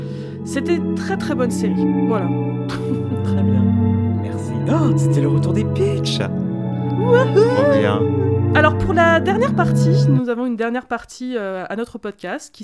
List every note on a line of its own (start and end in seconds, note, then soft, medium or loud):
0.03 0.98 F#2 medium
0.03 2.56 F#3 medium
0.03 0.98 A3 medium
0.03 0.98 E4 medium
0.03 0.98 G#4 medium
0.99 2.57 B2 medium
0.99 2.57 C#4 medium
0.99 2.57 D4 medium
0.99 2.57 A4 medium
2.58 3.85 G2 medium
2.58 3.85 G3 medium
2.58 3.85 A#3 medium
2.58 3.85 F4 medium
2.58 3.85 A4 medium
3.86 5.12 C#3 medium
3.86 5.12 G#3 medium
3.86 5.12 D#4 medium
3.86 6.07 E4 medium
3.86 5.12 B4 medium
5.14 6.08 F#2 medium
5.14 7.67 F#3 medium
5.14 6.09 A3 medium
5.14 6.08 G#4 medium
6.09 7.67 B2 medium
6.09 7.67 C#4 medium
6.09 7.67 D4 medium
6.09 8.94 A4 medium
7.69 8.95 G2 medium
7.69 8.95 G3 medium
7.69 8.95 A#3 medium
7.69 8.95 F4 medium
8.97 10.20 C#3 medium
8.97 10.20 G#3 medium
8.97 10.20 D#4 medium
8.97 10.20 E4 medium
8.97 10.20 B4 medium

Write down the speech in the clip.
c'était très très bonne série. Voilà. Très bien. Merci. Oh, c'était le retour des pitchs. Trop bien. Alors pour la dernière partie, nous avons une dernière partie euh, à notre podcast qui